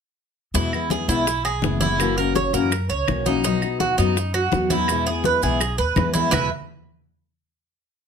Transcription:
0.54 upright bass E2, steel-string acoustic guitar B2 E3 G#3 B3 E4, cuban tres E4, high bongo, high conga, maracas
0.72 steel-string acoustic guitar G#3 B3 E4, high conga, claves, maracas
0.90 cuban tres G#4, high bongo, high conga, maracas
1.08 upright bass B1, steel-string acoustic guitar E3 G#3 B3 E4, cuban tres E4, high conga, maracas
1.26 muted steel-string acoustic guitar stroke, high bongo, high conga, maracas
1.45 cuban tres G#4, high conga, claves, maracas
1.62 upright bass F#1, steel-string acoustic guitar E3 G#3 B3 E4, high bongo, low bongo, high conga, maracas
1.81 steel-string acoustic guitar E3 G#3 B3 E4, cuban tres E4, high conga, maracas
2.00 steel-string acoustic guitar C#3 E3 A#3 C#4 F#4, high bongo, high conga, claves, maracas
2.17 steel-string acoustic guitar A#3 C#4 F#4, cuban tres A#4, high bongo, high conga, maracas
2.35 cuban tres C#5, high bongo, high conga, maracas
2.53 upright bass F#2, steel-string acoustic guitar E3 A#3 C#4 F#4, cuban tres A#4, high bongo, high conga, maracas
2.71 muted steel-string acoustic guitar stroke, high bongo, high conga, claves, maracas
2.90 upright bass C#2, cuban tres C#5, high conga, maracas
3.08 upright bass B1, steel-string acoustic guitar E3 A#3 C#4 F#4, high bongo, low bongo, high conga, claves, maracas
3.26 steel-string acoustic guitar E3 A#3 C#4 F#4, cuban tres D#4, high bongo, high conga, maracas
3.44 steel-string acoustic guitar B2 F#3 B3 D#4 F#4, cuban tres D#4, high bongo, high conga, maracas
3.62 steel-string acoustic guitar B3 D#4 F#4, high conga, claves, maracas
3.80 cuban tres F#4, high bongo, high conga, maracas
3.98 upright bass F#2, steel-string acoustic guitar F#3 B3 D#4 F#4, cuban tres D#4, high conga, maracas
4.16 muted steel-string acoustic guitar stroke, high bongo, high conga, maracas
4.34 cuban tres F#4, high conga, claves, maracas
4.52 upright bass E2, steel-string acoustic guitar F#3 B3 D#4 F#4, high bongo, low bongo, high conga, maracas
4.70 steel-string acoustic guitar F#3 B3 D#4 F#4, cuban tres E4, high conga, maracas
4.88 steel-string acoustic guitar B2 E3 G#3 B3 E4, high bongo, high conga, claves, maracas
5.06 steel-string acoustic guitar G#3 B3 E4, cuban tres G#4, high bongo, high conga, maracas
5.24 cuban tres B4, high bongo, high conga, maracas
5.42 upright bass B1, steel-string acoustic guitar E3 G#3 B3 E4, cuban tres G#4, high bongo, high conga, maracas
5.61 muted steel-string acoustic guitar stroke, high bongo, high conga, claves, maracas
5.78 upright bass D#2, cuban tres B4, high conga, maracas
5.96 upright bass E2, steel-string acoustic guitar E3 G#3 B3 E4, high bongo, low bongo, high conga, claves, maracas
6.14 steel-string acoustic guitar E3 G#3 B3 E4, cuban tres E4, high bongo, high conga, maracas
6.31 upright bass E2, steel-string acoustic guitar E2 B2 E3 G#3 B3 E4, cuban tres E4 B4 E5, low bongo, low conga, claves, maracas

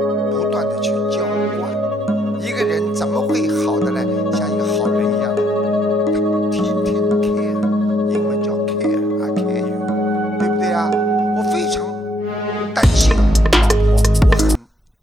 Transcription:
Already playing: ambient pad G#3 G#4 B4 C#5, synth texture D#5
1.04 swell
1.74 synth texture C#5
2.08 kalimba G#3
2.60 kalimba G#4
3.12 ambient pad D#5
3.29 kalimba D#4
3.81 kalimba F#3
4.33 kalimba G#3
4.85 kalimba G#3
5.37 kalimba G#4
6.07 kalimba D#4
6.59 kalimba F#3
7.11 kalimba G#3
7.63 kalimba G#3
8.15 kalimba G#4
8.67 ambient pad F#5
8.84 kalimba D#4
9.36 kalimba F#3
9.88 kalimba G#3
10.40 kalimba G#3
10.93 kalimba G#4
12.14 swell
12.83 detuned saw bass G#1, ambient pad G#3, synth texture D#5, kick, cross-stick, crash, impact
13.01 closed hi-hat
13.11 cross-stick
13.17 kalimba G#3, ambient pad B4
13.30 ambient pad G#4
13.35 closed hi-hat
13.46 cross-stick
13.53 detuned saw bass G#1, snare
13.63 shaker
13.70 kalimba G#4, cross-stick, closed hi-hat
13.87 ambient pad D#5
13.98 shaker
14.05 cross-stick, closed hi-hat
14.15 shaker
14.22 kick
14.32 cross-stick
14.39 kalimba D#4, closed hi-hat
14.49 shaker

